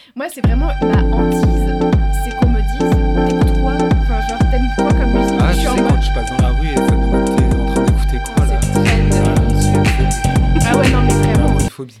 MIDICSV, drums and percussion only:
0, 0, Header, 1, 2, 480
1, 0, Start_track
1, 0, Key_signature, -1, "minor"
1, 0, Tempo, 495868
1, 425, Time_signature, 4, 2, 24, 8
1, 11309, End_track
2, 0, Start_track
2, 0, Title_t, "Drums"
2, 426, Note_on_c, 9, 36, 107
2, 427, Note_on_c, 9, 42, 60
2, 522, Note_off_c, 9, 36, 0
2, 524, Note_off_c, 9, 42, 0
2, 795, Note_on_c, 9, 42, 49
2, 892, Note_off_c, 9, 42, 0
2, 905, Note_on_c, 9, 36, 101
2, 907, Note_on_c, 9, 42, 59
2, 1002, Note_off_c, 9, 36, 0
2, 1004, Note_off_c, 9, 42, 0
2, 1276, Note_on_c, 9, 42, 50
2, 1373, Note_off_c, 9, 42, 0
2, 1385, Note_on_c, 9, 36, 108
2, 1388, Note_on_c, 9, 42, 61
2, 1482, Note_off_c, 9, 36, 0
2, 1484, Note_off_c, 9, 42, 0
2, 1515, Note_on_c, 9, 42, 34
2, 1612, Note_off_c, 9, 42, 0
2, 1756, Note_on_c, 9, 42, 48
2, 1853, Note_off_c, 9, 42, 0
2, 1865, Note_on_c, 9, 36, 104
2, 1867, Note_on_c, 9, 42, 58
2, 1962, Note_off_c, 9, 36, 0
2, 1964, Note_off_c, 9, 42, 0
2, 2235, Note_on_c, 9, 42, 46
2, 2332, Note_off_c, 9, 42, 0
2, 2345, Note_on_c, 9, 36, 114
2, 2345, Note_on_c, 9, 42, 60
2, 2441, Note_off_c, 9, 36, 0
2, 2442, Note_off_c, 9, 42, 0
2, 2715, Note_on_c, 9, 42, 46
2, 2812, Note_off_c, 9, 42, 0
2, 2825, Note_on_c, 9, 36, 102
2, 2829, Note_on_c, 9, 42, 58
2, 2922, Note_off_c, 9, 36, 0
2, 2925, Note_off_c, 9, 42, 0
2, 3195, Note_on_c, 9, 42, 49
2, 3292, Note_off_c, 9, 42, 0
2, 3305, Note_on_c, 9, 36, 108
2, 3306, Note_on_c, 9, 42, 59
2, 3402, Note_off_c, 9, 36, 0
2, 3403, Note_off_c, 9, 42, 0
2, 3435, Note_on_c, 9, 42, 32
2, 3532, Note_off_c, 9, 42, 0
2, 3674, Note_on_c, 9, 42, 45
2, 3770, Note_off_c, 9, 42, 0
2, 3784, Note_on_c, 9, 36, 111
2, 3784, Note_on_c, 9, 42, 57
2, 3881, Note_off_c, 9, 36, 0
2, 3881, Note_off_c, 9, 42, 0
2, 4152, Note_on_c, 9, 42, 45
2, 4249, Note_off_c, 9, 42, 0
2, 4264, Note_on_c, 9, 36, 113
2, 4267, Note_on_c, 9, 42, 57
2, 4361, Note_off_c, 9, 36, 0
2, 4363, Note_off_c, 9, 42, 0
2, 4634, Note_on_c, 9, 42, 44
2, 4731, Note_off_c, 9, 42, 0
2, 4744, Note_on_c, 9, 36, 105
2, 4746, Note_on_c, 9, 42, 57
2, 4840, Note_off_c, 9, 36, 0
2, 4842, Note_off_c, 9, 42, 0
2, 5114, Note_on_c, 9, 42, 48
2, 5211, Note_off_c, 9, 42, 0
2, 5224, Note_on_c, 9, 36, 112
2, 5226, Note_on_c, 9, 42, 55
2, 5321, Note_off_c, 9, 36, 0
2, 5323, Note_off_c, 9, 42, 0
2, 5354, Note_on_c, 9, 42, 30
2, 5451, Note_off_c, 9, 42, 0
2, 5593, Note_on_c, 9, 42, 44
2, 5690, Note_off_c, 9, 42, 0
2, 5704, Note_on_c, 9, 36, 111
2, 5705, Note_on_c, 9, 42, 55
2, 5801, Note_off_c, 9, 36, 0
2, 5802, Note_off_c, 9, 42, 0
2, 6073, Note_on_c, 9, 42, 44
2, 6170, Note_off_c, 9, 42, 0
2, 6184, Note_on_c, 9, 36, 114
2, 6185, Note_on_c, 9, 42, 55
2, 6280, Note_off_c, 9, 36, 0
2, 6281, Note_off_c, 9, 42, 0
2, 6553, Note_on_c, 9, 42, 45
2, 6650, Note_off_c, 9, 42, 0
2, 6664, Note_on_c, 9, 36, 105
2, 6665, Note_on_c, 9, 42, 58
2, 6761, Note_off_c, 9, 36, 0
2, 6762, Note_off_c, 9, 42, 0
2, 7034, Note_on_c, 9, 42, 47
2, 7131, Note_off_c, 9, 42, 0
2, 7144, Note_on_c, 9, 36, 112
2, 7145, Note_on_c, 9, 42, 53
2, 7241, Note_off_c, 9, 36, 0
2, 7242, Note_off_c, 9, 42, 0
2, 7272, Note_on_c, 9, 36, 53
2, 7273, Note_on_c, 9, 42, 30
2, 7369, Note_off_c, 9, 36, 0
2, 7370, Note_off_c, 9, 42, 0
2, 7511, Note_on_c, 9, 42, 44
2, 7608, Note_off_c, 9, 42, 0
2, 7624, Note_on_c, 9, 36, 118
2, 7625, Note_on_c, 9, 42, 54
2, 7721, Note_off_c, 9, 36, 0
2, 7722, Note_off_c, 9, 42, 0
2, 7994, Note_on_c, 9, 42, 41
2, 8091, Note_off_c, 9, 42, 0
2, 8105, Note_on_c, 9, 36, 108
2, 8107, Note_on_c, 9, 42, 58
2, 8201, Note_off_c, 9, 36, 0
2, 8203, Note_off_c, 9, 42, 0
2, 8345, Note_on_c, 9, 46, 97
2, 8442, Note_off_c, 9, 46, 0
2, 8475, Note_on_c, 9, 42, 46
2, 8571, Note_off_c, 9, 42, 0
2, 8584, Note_on_c, 9, 39, 104
2, 8585, Note_on_c, 9, 36, 102
2, 8585, Note_on_c, 9, 42, 60
2, 8681, Note_off_c, 9, 39, 0
2, 8682, Note_off_c, 9, 36, 0
2, 8682, Note_off_c, 9, 42, 0
2, 8825, Note_on_c, 9, 46, 91
2, 8921, Note_off_c, 9, 46, 0
2, 8952, Note_on_c, 9, 42, 46
2, 9049, Note_off_c, 9, 42, 0
2, 9065, Note_on_c, 9, 42, 56
2, 9066, Note_on_c, 9, 36, 110
2, 9162, Note_off_c, 9, 36, 0
2, 9162, Note_off_c, 9, 42, 0
2, 9194, Note_on_c, 9, 42, 33
2, 9291, Note_off_c, 9, 42, 0
2, 9307, Note_on_c, 9, 46, 93
2, 9404, Note_off_c, 9, 46, 0
2, 9436, Note_on_c, 9, 42, 43
2, 9533, Note_off_c, 9, 42, 0
2, 9545, Note_on_c, 9, 36, 105
2, 9545, Note_on_c, 9, 39, 102
2, 9547, Note_on_c, 9, 42, 58
2, 9642, Note_off_c, 9, 36, 0
2, 9642, Note_off_c, 9, 39, 0
2, 9643, Note_off_c, 9, 42, 0
2, 9786, Note_on_c, 9, 46, 96
2, 9883, Note_off_c, 9, 46, 0
2, 9913, Note_on_c, 9, 42, 44
2, 10010, Note_off_c, 9, 42, 0
2, 10025, Note_on_c, 9, 36, 109
2, 10026, Note_on_c, 9, 42, 62
2, 10122, Note_off_c, 9, 36, 0
2, 10123, Note_off_c, 9, 42, 0
2, 10266, Note_on_c, 9, 46, 97
2, 10363, Note_off_c, 9, 46, 0
2, 10393, Note_on_c, 9, 42, 48
2, 10490, Note_off_c, 9, 42, 0
2, 10502, Note_on_c, 9, 39, 106
2, 10504, Note_on_c, 9, 42, 61
2, 10505, Note_on_c, 9, 36, 104
2, 10599, Note_off_c, 9, 39, 0
2, 10600, Note_off_c, 9, 42, 0
2, 10601, Note_off_c, 9, 36, 0
2, 10744, Note_on_c, 9, 46, 86
2, 10841, Note_off_c, 9, 46, 0
2, 10873, Note_on_c, 9, 42, 50
2, 10969, Note_off_c, 9, 42, 0
2, 10984, Note_on_c, 9, 36, 112
2, 10985, Note_on_c, 9, 42, 59
2, 11081, Note_off_c, 9, 36, 0
2, 11082, Note_off_c, 9, 42, 0
2, 11113, Note_on_c, 9, 42, 33
2, 11209, Note_off_c, 9, 42, 0
2, 11223, Note_on_c, 9, 46, 88
2, 11309, Note_off_c, 9, 46, 0
2, 11309, End_track
0, 0, End_of_file